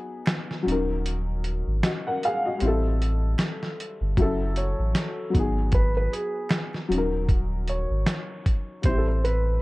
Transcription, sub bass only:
0.67 1.63 D#1 loud
1.67 1.82 G#1 loud
2.62 3.35 A1 loud
4.01 4.16 G1 loud
4.18 4.75 F#1 loud
4.79 4.94 A1 medium
5.35 6.08 G#1 loud
6.90 7.86 D#1 loud
7.90 8.06 G#1 medium
8.84 9.58 A1 loud

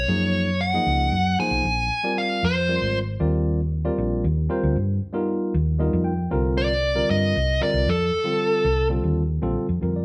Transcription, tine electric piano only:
0.09 0.48 F3 medium
0.09 0.48 A#3 medium
0.09 0.48 D#4 medium
0.09 0.48 G#4 medium
0.09 0.48 C#5 medium
0.73 1.13 F3 medium
0.73 1.13 A#3 medium
0.73 1.13 D#4 medium
0.73 1.14 G#4 medium
0.73 1.14 D#5 medium
1.39 1.65 F3 medium
1.39 1.65 A#3 medium
1.39 1.65 D#4 medium
1.39 1.65 G#4 medium
1.39 1.65 C5 medium
2.03 2.43 G3 medium
2.03 2.43 C4 medium
2.03 2.43 F4 medium
2.03 2.43 A#4 medium
2.03 2.43 D5 medium
2.68 3.00 G3 medium
2.68 3.00 C4 medium
2.68 3.00 F4 medium
2.68 3.00 A#4 medium
2.68 3.00 D5 medium
3.20 3.59 G3 medium
3.20 3.60 C4 medium
3.20 3.59 F4 medium
3.20 3.60 A#4 medium
3.20 3.60 D5 medium
3.85 4.24 G3 medium
3.85 4.24 C4 medium
3.85 4.24 F4 medium
3.85 4.25 A#4 medium
3.85 4.25 D5 medium
4.49 4.76 G3 medium
4.49 4.75 C4 medium
4.49 4.76 F4 medium
4.49 4.76 A#4 medium
4.49 4.76 C5 loud
5.13 5.53 G3 medium
5.13 5.53 B3 medium
5.13 5.53 D#4 medium
5.13 5.54 F4 medium
5.13 5.54 A#4 medium
5.79 6.11 G3 medium
5.79 6.11 B3 medium
5.79 6.11 D#4 medium
5.79 6.11 F4 medium
5.79 6.11 A#4 medium
5.79 6.04 D#5 medium
6.04 6.29 G5 medium
6.30 6.70 D3 medium
6.30 6.70 G3 medium
6.30 6.70 C4 medium
6.30 6.71 F4 medium
6.30 6.71 A#4 loud
6.95 7.35 D3 medium
6.95 7.35 G3 medium
6.95 7.35 C4 medium
6.95 7.35 F4 medium
6.95 7.35 A#4 medium
7.60 7.86 D3 medium
7.60 7.87 G3 medium
7.60 7.86 C4 medium
7.60 7.87 F4 medium
7.60 7.87 A#4 medium
8.24 8.64 D3 medium
8.24 8.64 G3 medium
8.24 8.65 C4 medium
8.24 8.64 F4 medium
8.24 8.65 A4 medium
8.90 9.21 D3 medium
8.90 9.22 G3 medium
8.90 9.21 C4 medium
8.90 9.22 F4 medium
8.90 9.22 A4 medium
9.42 9.66 D3 medium
9.42 9.66 G3 medium
9.42 9.66 C4 medium
9.42 9.66 F4 medium
9.42 9.66 A4 medium
9.81 10.05 D3 medium
9.81 10.05 G3 medium
9.81 10.05 C4 medium
9.81 10.05 F4 medium
9.81 10.05 A#4 medium
9.96 10.05 D5 medium

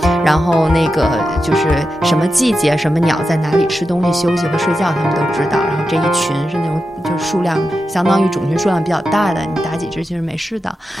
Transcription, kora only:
0.00 1.08 F3 medium
0.00 0.71 F4 medium
0.00 0.58 G4 medium
0.00 1.08 D5 medium
0.19 1.38 C5 medium
0.52 0.91 G#4 medium
0.69 1.96 A#4 medium
0.85 1.51 G4 medium
1.02 2.08 D#3 medium
1.19 2.70 F4 medium
1.51 2.25 D#4 medium
1.51 2.58 G4 medium
1.68 2.18 D5 medium
2.02 3.08 F3 medium
2.02 3.20 C5 medium
2.19 3.09 D5 soft
2.52 3.18 G#4 medium
3.03 4.09 D#3 medium
3.19 3.75 G#4 medium
3.52 3.69 G4 medium
3.69 4.59 G4 medium
4.03 5.09 F3 medium
4.28 4.50 D#5 medium
4.37 5.37 F5 medium
4.44 5.10 D5 medium
4.53 4.70 G#4 medium
4.53 4.87 C5 medium
4.62 4.78 A#4 medium
4.70 4.95 G#4 medium
4.79 5.20 A#4 medium
4.88 6.03 C5 medium
4.96 5.13 G#4 medium
5.04 6.10 D#3 medium
5.04 5.95 F4 medium
5.13 5.28 G#4 medium
5.21 5.53 A#4 medium
5.29 5.45 G#4 medium
5.37 5.52 G4 medium
5.45 5.61 G#4 medium
5.53 5.71 G4 medium
5.53 6.81 A#4 medium
5.62 5.78 G#4 medium
5.71 5.86 G4 medium
5.78 6.54 G#4 medium
5.87 6.60 G4 medium
5.95 7.46 F4 medium
6.03 7.10 F3 medium
6.03 7.22 C5 medium
6.21 7.11 D5 medium
6.54 7.21 G#4 medium
7.05 8.11 D#3 medium
7.21 7.78 G#4 medium
7.55 7.71 G4 medium
7.72 8.62 G4 medium
8.05 9.11 F3 medium
8.05 9.24 C5 medium
8.22 9.12 D5 soft
8.56 9.22 G#4 medium
9.05 10.03 D#3 medium
9.23 9.80 G#4 medium
9.56 9.73 G4 medium
9.74 10.03 G4 soft

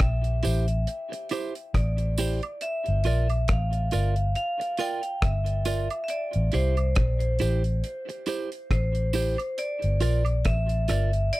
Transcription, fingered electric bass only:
0.01 0.41 A#1 medium
0.45 0.85 A1 medium
1.75 2.39 A1 medium
2.88 3.07 G1 medium
3.07 3.46 A#1 loud
3.50 3.90 A1 medium
3.94 4.34 G1 medium
5.23 5.87 G1 medium
6.36 6.53 A1 medium
6.54 6.94 C2 medium
6.98 7.38 A#1 medium
7.42 7.81 A1 medium
8.72 9.36 A1 medium
9.84 10.03 G1 medium
10.03 10.43 A#1 loud
10.46 10.86 A1 medium
10.90 11.30 G1 medium

